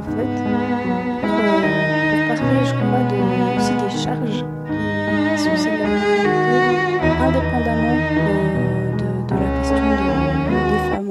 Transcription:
0.07 grand piano G#2, cello B3
0.46 grand piano G#3
0.84 grand piano F#3
1.23 grand piano G#3, cello E4
1.62 grand piano D#3, cello D#4
2.02 grand piano D#4
2.40 grand piano B2, cello C#4
2.80 grand piano G#3, cello B3
3.19 grand piano F#3
3.56 grand piano G#3
3.94 grand piano D#3
4.31 grand piano B3
4.69 grand piano G#2, cello D#4
5.07 grand piano G#3
5.45 grand piano F#3
5.84 grand piano G#3, cello G#4
6.23 grand piano D#3, cello F#4
6.62 grand piano B3
7.01 grand piano E2, cello E4
7.40 grand piano E3, cello D#4
7.78 grand piano D#3
8.16 grand piano E3
8.54 grand piano B2
8.93 grand piano G#3
9.31 grand piano C#2, cello C#4
9.70 grand piano A3 C#4
10.08 grand piano D#2
10.49 grand piano G#3 B3, cello F#4
10.91 grand piano D#2, cello E4

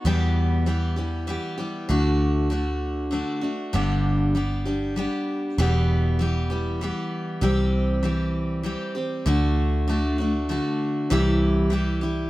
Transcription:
0.05 steel-string acoustic guitar E2 B2 E3 G3 B3 G4, picked electric bass E2
0.66 steel-string acoustic guitar E3 G3 B3 G4
0.96 steel-string acoustic guitar E3 G3 B3 G4
1.27 steel-string acoustic guitar E3 G3 B3 G4
1.58 steel-string acoustic guitar E3 G3 B3 G4
1.89 picked electric bass D2, steel-string acoustic guitar D3 A3 D4 F#4
2.50 steel-string acoustic guitar D3 A3 D4 F#4
3.11 steel-string acoustic guitar D3 A3 D4 F#4
3.41 steel-string acoustic guitar A3 D4 F#4
3.73 picked electric bass G1, steel-string acoustic guitar G2 D3 G3 B3 D4 G4
4.35 steel-string acoustic guitar G3 B3 D4 G4
4.65 steel-string acoustic guitar G3 B3 D4 G4
4.96 steel-string acoustic guitar G3 B3 D4 G4
5.58 picked electric bass E1, steel-string acoustic guitar E2 B2 E3 G3 B3 G4
6.19 steel-string acoustic guitar E3 G3 B3 G4
6.50 steel-string acoustic guitar E3 G3 B3 G4
6.81 steel-string acoustic guitar E3 G3 B3 G4
7.41 picked electric bass C2, steel-string acoustic guitar C3 E3 G3 C4 G4
8.03 steel-string acoustic guitar E3 G3 C4 G4
8.63 steel-string acoustic guitar E3 G3 C4 G4
8.95 steel-string acoustic guitar G3 C4 G4
9.26 picked electric bass D2, steel-string acoustic guitar D3 A3 D4 F#4
9.88 steel-string acoustic guitar D3 A3 D4 F#4
10.18 steel-string acoustic guitar A3 D4 F#4
10.49 steel-string acoustic guitar D3 A3 D4 F#4
11.10 picked electric bass C2, steel-string acoustic guitar C3 E3 G3 E4 G4
11.70 steel-string acoustic guitar E3 G3 E4 G4
12.01 steel-string acoustic guitar G3 E4 G4

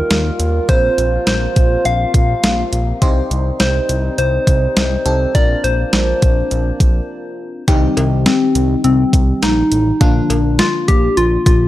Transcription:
Already playing: french horn section D#3 G3 A#3 F4, fm electric piano D#4 F4 G4 A#4, soft synth lead A#4
0.10 analog synth bass D#2, snare, closed hi-hat
0.40 analog synth bass D#2, closed hi-hat
0.69 analog synth bass A#1, french horn section C3 F3 A#3, fm electric piano C4 F4 A#4 C5, soft synth lead C5, kick, closed hi-hat
0.98 analog synth bass A#1, closed hi-hat
1.27 analog synth bass A#1, soft synth lead C5, snare, closed hi-hat
1.56 analog synth bass A#1, kick, closed hi-hat
1.85 analog synth bass A#1, soft synth lead F5, closed hi-hat
2.14 analog synth bass A#1, kick, closed hi-hat
2.43 analog synth bass A#1, snare, closed hi-hat
2.73 analog synth bass A#1, closed hi-hat
3.02 analog synth bass C2, french horn section D#3 G3 D#4, fm electric piano C4 D#4 G4 C5, kick, closed hi-hat
3.31 analog synth bass C2, closed hi-hat
3.60 analog synth bass C2, soft synth lead C5, snare, closed hi-hat
3.89 analog synth bass C2, closed hi-hat
4.18 analog synth bass C2, soft synth lead C5, closed hi-hat
4.47 analog synth bass C2, kick, closed hi-hat
4.77 analog synth bass C2, snare, closed hi-hat
5.06 analog synth bass C2, fm electric piano C4 D#4 G4 A4, closed hi-hat
5.35 analog synth bass A#1, french horn section F3 A#3 D4, fm electric piano C4 D4 F4 A#4, soft synth lead D5, kick, closed hi-hat
5.64 analog synth bass A#1, soft synth lead C5, closed hi-hat
5.93 analog synth bass A#1, snare, closed hi-hat
6.22 analog synth bass A#1, kick, closed hi-hat
6.51 analog synth bass A#1, closed hi-hat
6.80 analog synth bass A#1, kick, closed hi-hat
7.68 analog synth bass C2, fm electric piano D#3 G3 C4 D#4 G4, kick, closed hi-hat
7.97 analog synth bass C2, closed hi-hat, cowbell
8.26 soft synth lead C4, snare, closed hi-hat
8.55 analog synth bass C2, closed hi-hat
8.84 analog synth bass C2, soft synth lead C4, closed hi-hat
9.13 analog synth bass C2, kick, closed hi-hat
9.43 analog synth bass A#1, soft synth lead D#4, snare, closed hi-hat
9.72 analog synth bass A1, closed hi-hat
10.01 analog synth bass A#1, fm electric piano D3 F3 A#3 D4 F4, soft synth lead D4, kick, closed hi-hat
10.30 analog synth bass A#1, closed hi-hat, cowbell
10.59 soft synth lead F4, snare, closed hi-hat
10.88 analog synth bass A#1, soft synth lead G4, kick, closed hi-hat
11.17 analog synth bass A#1, soft synth lead F4, closed hi-hat
11.46 analog synth bass A#1, soft synth lead F4, kick, closed hi-hat

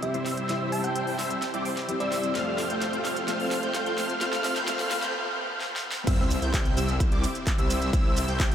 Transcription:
Already playing: grand piano C3 G3 C4 E4 G4, string section C3 G3 E4 C5, riser
0.02 grand piano C3 G3 C4 E4 G4, synth pluck E5, closed hi-hat
0.14 supersaw synth G3 C4 E4 C5 E5, analog synth lead E6, closed hi-hat
0.26 snare, open hi-hat
0.37 closed hi-hat
0.48 grand piano C3 G3 C4 E4 G4, supersaw synth G3 C4 E4 C5 E5, analog synth lead E6, snare, closed hi-hat
0.72 synth pluck A5, open hi-hat
0.84 supersaw synth G3 C4 E4 C5 G5, synth pluck G5, analog synth lead G6, closed hi-hat
0.96 closed hi-hat
1.07 open hi-hat
1.19 supersaw synth G3 C4 E4 C5 E5, analog synth lead E6, snare, open hi-hat
1.30 closed hi-hat
1.42 snare, closed hi-hat
1.54 supersaw synth G3 C4 E4 C5 D5, analog synth lead D6, closed hi-hat
1.65 open hi-hat
1.77 snare, closed hi-hat
1.88 grand piano C3 G3 C4 E4 G4, closed hi-hat
2.00 supersaw synth G3 C4 E4 C5 E5, synth pluck D5, analog synth lead E6, closed hi-hat
2.12 snare, open hi-hat
2.23 closed hi-hat
2.34 string section F2 F3 A4, grand piano A3 C4 F4 A4, supersaw synth A3 C4 F4 C5 F5, analog synth lead F6, snare, closed hi-hat
2.58 snare, open hi-hat
2.70 supersaw synth A3 C4 F4 C5 G5, analog synth lead G6, closed hi-hat
2.82 snare, closed hi-hat
2.93 closed hi-hat
3.05 supersaw synth A3 C4 F4 C5 F5, analog synth lead F6, snare, open hi-hat
3.16 closed hi-hat
3.27 grand piano A3 C4 F4 A4, supersaw synth A3 C4 F4 C5 F5, analog synth lead F6, snare, closed hi-hat
3.40 open hi-hat
3.51 snare, open hi-hat
3.63 supersaw synth A3 C4 F4 C5 G5, analog synth lead G6, closed hi-hat
3.75 snare, closed hi-hat
3.86 closed hi-hat
3.98 supersaw synth A3 C4 F4 C5 F5, analog synth lead F6, snare, open hi-hat
4.10 closed hi-hat
4.20 grand piano A3 C4 F4 A4, supersaw synth A3 C4 F4 C5 F5, string section B5, analog synth lead F6, snare, closed hi-hat
4.33 snare
4.44 snare, open hi-hat
4.56 supersaw synth A3 C4 F4 C5 G5, analog synth lead G6, snare, closed hi-hat
4.66 grand piano A3 C4 F4 A4, supersaw synth A3 C4 F4 C5 F5, analog synth lead F6, snare, closed hi-hat
4.79 snare, open hi-hat
4.91 snare, open hi-hat
5.02 supersaw synth A3 C4 F4 C5 G5, analog synth lead G6, snare, closed hi-hat
5.61 snare
5.76 snare
5.92 snare
6.07 detuned saw bass C2, string section C3 C4 E4 G4, supersaw synth G3 C4 E4 C5 E5, analog synth lead E6, kick, closed hi-hat, crash, sub drop, shaker
6.30 open hi-hat, shaker
6.42 detuned saw bass C2, supersaw synth G3 C4 E4 C5 G5, analog synth lead G6, closed hi-hat, shaker
6.54 kick, clap, closed hi-hat, shaker
6.65 closed hi-hat
6.77 detuned saw bass C2, supersaw synth G3 C4 E4 C5 E5, analog synth lead E6, open hi-hat, shaker
6.89 closed hi-hat, shaker
7.00 kick, closed hi-hat, shaker
7.12 detuned saw bass C2, supersaw synth G3 C4 E4 C5 D5, analog synth lead D6, closed hi-hat
7.23 open hi-hat, shaker
7.35 closed hi-hat, shaker
7.47 kick, clap, closed hi-hat, shaker
7.58 detuned saw bass C2, supersaw synth G3 C4 E4 C5 E5, analog synth lead E6, closed hi-hat, shaker
7.70 open hi-hat, shaker
7.82 closed hi-hat, shaker
7.93 detuned saw bass C2, supersaw synth G3 C4 E4 C5 E5, string section A4, analog synth lead E6, kick, closed hi-hat, shaker
8.17 open hi-hat, shaker
8.28 detuned saw bass C2, supersaw synth G3 C4 E4 C5 G5, analog synth lead G6, closed hi-hat, shaker
8.40 kick, clap, closed hi-hat, shaker
8.51 closed hi-hat

